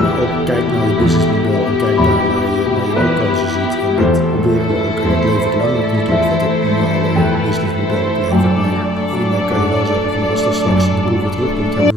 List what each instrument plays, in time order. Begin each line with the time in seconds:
Already playing: cello section E2
0.00 felt piano E2 E6, violin section E4 G4, viola section A4
0.32 felt piano B3
0.48 violin section E4 G4, viola section G4
0.66 felt piano B2
0.98 cello section E2, felt piano B3, viola section A4
1.31 felt piano G4
1.48 violin section E4 G4, viola section G4
1.66 felt piano B3
1.98 cello section E2, felt piano B2 B5
2.31 felt piano B3
2.49 violin section E4 G4
2.66 felt piano B2
2.95 cello section E2, felt piano B3 B4, viola section B4
3.30 felt piano G4
3.46 violin section E4 G4, viola section G4
3.63 felt piano B3
3.97 felt piano E2 C5, cello section E2, viola section A4
4.33 felt piano A3
4.54 violin section E4 A4
4.70 felt piano E3
5.05 cello section E2, felt piano A3, viola section C5
5.40 felt piano A4
5.58 violin section E4 A4, viola section A4, felt piano D5
5.74 felt piano A3
6.09 cello section E2, felt piano E3 E5, viola section C5
6.45 felt piano A3
6.63 violin section E4 A4
6.80 felt piano E3
7.16 cello section E2, felt piano A3 G5, viola section B4
7.54 felt piano A4
7.70 violin section E4 A4, viola section C5
7.91 felt piano A3
8.29 cello section F#2, violin section D4, viola section D5, felt piano G5
8.33 felt piano F#2, violin section A4
8.73 felt piano A3
8.93 violin section D4 A4
9.12 felt piano F#3
9.50 cello section F#2, felt piano A3 F#5
9.89 felt piano A4
10.08 violin section D4 A4
10.30 felt piano A3
10.65 cello section F#2, felt piano F#2
11.05 felt piano F#3
11.21 violin section D4 A4
11.43 felt piano A3
11.76 cello section F#2, felt piano F#3, violin section D4 D5, clarinet D4, flute D5